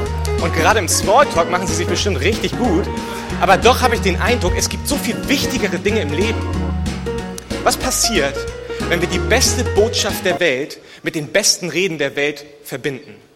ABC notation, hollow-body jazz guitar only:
X:1
M:4/4
L:1/8
Q:"Swing" 1/4=185
K:Ebm
V:1 name="Hollow-body jazz guitar"
z3 [E,B,DG] z3 [A,C=D] | z3 [A,C=D] z3 [E,B,_DG] | [A,A] [B,B]3 [G,G]3 [B,B] | [G,G] z [A,A] [B,B]3 [G,G]2- |
[G,G] [B,B] [G,G] z [A,A] [B,B]3 | [G,G]3 [B,B] [G,G] z3 | e f d B c B A G | F G A B c e a f |]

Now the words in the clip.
Und gerade im Smalltalk machen sie sich bestimmt richtig gut. Aber doch habe ich den Eindruck, es gibt so viel wichtigere Dinge im Leben. Was passiert, wenn wir die beste Botschaft der Welt mit den besten Reden der Welt verbinden?